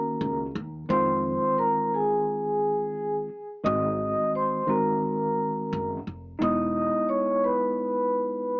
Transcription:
0.00 0.45 D#3 loud
0.00 0.45 A#3 medium
0.00 0.46 C#4 medium
0.00 0.46 F#4 loud
0.00 0.36 A#4 medium
0.00 0.36 A#5 medium
0.21 0.50 C#2 loud
0.55 0.85 D#2 loud
0.89 1.36 F2 loud
0.89 3.28 D#3 loud
0.89 3.28 G#3 loud
0.89 3.29 C4 loud
0.89 3.29 F4 loud
0.89 1.54 C5 loud
0.89 1.54 C6 medium
1.58 1.89 A#4 medium
1.58 1.90 A#5 medium
1.94 3.13 G#4 medium
1.94 3.13 G#5 medium
3.64 4.12 G#1 loud
3.64 4.61 D#3 loud
3.64 4.61 G#3 loud
3.64 4.62 C4 medium
3.64 4.62 F#4 loud
3.64 4.30 D#5 loud
3.64 4.30 D#6 medium
4.35 4.66 C5 medium
4.35 4.66 C6 medium
4.67 5.96 D#3 loud
4.67 5.97 G#3 medium
4.67 5.97 C4 medium
4.67 5.98 F#4 loud
4.67 5.88 A#4 medium
4.67 5.88 A#5 medium
5.73 6.02 F#1 loud
6.07 6.36 F1 medium
6.39 6.88 E1 loud
6.39 8.60 G#3 medium
6.39 8.60 B3 medium
6.39 8.60 D#4 loud
6.39 8.60 E4 loud
6.39 7.07 D#5 loud
6.43 7.07 D#6 medium
7.09 7.40 C#5 medium
7.09 7.41 C#6 medium
7.44 8.60 B4 medium
7.44 8.60 B5 medium

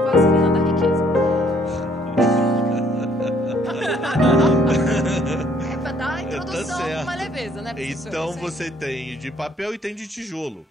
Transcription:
0.00 0.12 A#2 soft
0.00 0.14 D3 soft
0.00 0.12 G#3 soft
0.00 0.13 C4 soft
0.00 0.15 F4 medium
0.00 0.14 G4 medium
0.00 0.15 G#4 medium
0.00 0.15 C5 medium
0.00 0.15 D#5 medium
0.00 0.14 G5 soft
0.13 2.16 F2 medium
0.13 2.16 C3 medium
0.13 2.16 G#3 medium
0.13 1.14 D#4 medium
0.13 0.80 A#4 medium
0.82 0.89 A#4 medium
1.15 2.13 D#4 soft
1.15 2.13 G#4 soft
1.15 2.12 C5 medium
2.17 4.16 A#2 soft
2.17 4.20 G#3 soft
2.17 4.20 C4 soft
2.17 4.20 D4 soft
2.17 4.17 F4 soft
2.17 3.86 G#4 soft
2.17 3.15 D5 medium
2.17 4.20 G5 soft
3.20 3.83 C5 soft
3.54 4.06 A#4 soft
3.88 4.40 G#4 soft
4.15 8.42 D#2 medium
4.15 8.45 A#2 medium
4.19 8.47 F3 medium
4.19 8.49 C4 medium
4.19 8.42 D#5 medium
4.24 8.51 C#4 medium
4.24 8.54 G4 medium

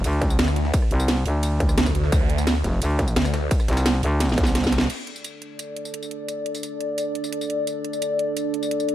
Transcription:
0.04 0.38 D2 loud
0.04 closed hi-hat medium
0.04 ride medium
0.04 tambourine medium
0.13 closed hi-hat soft
0.22 kick loud
0.22 snare soft
0.22 closed hi-hat medium
0.30 tambourine medium
0.39 0.72 D2 loud
0.39 snare loud
0.39 closed hi-hat medium
0.39 ride medium
0.48 cross-stick medium
0.48 snare soft
0.48 tambourine soft
0.56 snare medium
0.56 closed hi-hat medium
0.65 snare medium
0.74 kick loud
0.74 closed hi-hat medium
0.74 ride medium
0.74 tambourine medium
0.82 cross-stick soft
0.91 1.24 C2 loud
0.91 closed hi-hat medium
1.00 cross-stick soft
1.00 closed hi-hat soft
1.00 tambourine medium
1.08 snare loud
1.08 closed hi-hat medium
1.08 ride medium
1.08 tambourine medium
1.17 snare soft
1.26 1.76 D2 loud
1.26 closed hi-hat medium
1.26 open hi-hat medium
1.43 closed hi-hat medium
1.43 closed hi-hat loud
1.43 ride medium
1.43 tambourine medium
1.60 kick loud
1.60 closed hi-hat medium
1.69 cross-stick soft
1.69 tambourine medium
1.78 2.11 D2 loud
1.78 snare loud
1.78 closed hi-hat medium
1.78 ride medium
1.86 kick medium
1.86 snare medium
1.86 tambourine medium
1.95 closed hi-hat medium
2.04 snare medium
2.12 2.63 D2 loud
2.12 kick loud
2.12 closed hi-hat medium
2.12 ride medium
2.12 tambourine medium
2.21 cross-stick soft
2.30 closed hi-hat medium
2.38 cross-stick soft
2.38 snare soft
2.38 tambourine medium
2.47 snare loud
2.47 closed hi-hat medium
2.47 closed hi-hat loud
2.47 ride medium
2.47 tambourine medium
2.64 2.80 F1 loud
2.64 kick medium
2.64 snare medium
2.64 closed hi-hat medium
2.73 snare soft
2.82 3.15 D2 loud
2.82 closed hi-hat medium
2.82 closed hi-hat loud
2.82 ride medium
2.82 tambourine medium
2.90 closed hi-hat soft
2.99 kick loud
2.99 snare medium
2.99 closed hi-hat medium
3.08 tambourine medium
3.16 3.50 D2 loud
3.16 snare loud
3.16 closed hi-hat medium
3.16 ride medium
3.25 cross-stick medium
3.25 snare soft
3.25 tambourine medium
3.34 snare loud
3.34 closed hi-hat medium
3.51 kick loud
3.51 closed hi-hat medium
3.51 closed hi-hat loud
3.51 ride medium
3.51 tambourine medium
3.60 cross-stick soft
3.60 tambourine soft
3.68 4.02 C2 loud
3.68 snare medium
3.68 closed hi-hat medium
3.73 snare medium
3.73 closed hi-hat medium
3.77 cross-stick soft
3.77 snare loud
3.77 closed hi-hat medium
3.77 tambourine medium
3.86 snare loud
3.86 closed hi-hat medium
3.86 closed hi-hat loud
3.86 ride medium
3.86 tambourine medium
3.94 snare soft
4.03 4.36 D2 loud
4.03 closed hi-hat medium
4.03 open hi-hat medium
4.20 snare medium
4.20 closed hi-hat medium
4.20 closed hi-hat loud
4.20 ride medium
4.20 tambourine medium
4.29 snare medium
4.29 tambourine soft
4.38 4.88 C2 loud
4.38 kick loud
4.38 closed hi-hat medium
4.44 snare medium
4.44 tambourine medium
4.55 snare loud
4.55 snare medium
4.55 closed hi-hat medium
4.55 closed hi-hat loud
4.55 ride medium
4.64 kick medium
4.64 snare medium
4.64 tambourine medium
4.67 snare loud
4.72 snare loud
4.72 closed hi-hat medium
4.72 tambourine soft
4.78 snare loud
4.81 snare loud
4.81 closed hi-hat medium
4.81 tambourine soft
4.90 8.94 D4 medium
4.90 8.94 A4 medium
4.90 8.94 D5 medium
4.90 closed hi-hat medium
4.90 crash medium
4.90 tambourine soft
5.07 closed hi-hat medium
5.16 tambourine medium
5.24 closed hi-hat medium
5.24 tambourine soft
5.42 closed hi-hat medium
5.59 closed hi-hat loud
5.59 tambourine soft
5.76 closed hi-hat medium
5.85 tambourine medium
5.94 closed hi-hat medium
6.03 tambourine soft
6.11 closed hi-hat medium
6.29 closed hi-hat medium
6.29 tambourine soft
6.46 closed hi-hat medium
6.55 tambourine medium
6.63 closed hi-hat medium
6.63 tambourine soft
6.81 closed hi-hat medium
6.98 closed hi-hat medium
6.98 tambourine soft
7.15 closed hi-hat medium
7.24 tambourine medium
7.33 closed hi-hat medium
7.41 tambourine soft
7.50 closed hi-hat medium
7.67 closed hi-hat medium
7.67 tambourine soft
7.85 closed hi-hat medium
7.93 tambourine medium
8.02 closed hi-hat medium
8.02 tambourine soft
8.19 closed hi-hat medium
8.37 closed hi-hat medium
8.37 tambourine soft
8.54 closed hi-hat medium
8.63 tambourine medium
8.71 closed hi-hat medium
8.80 tambourine soft
8.89 closed hi-hat medium

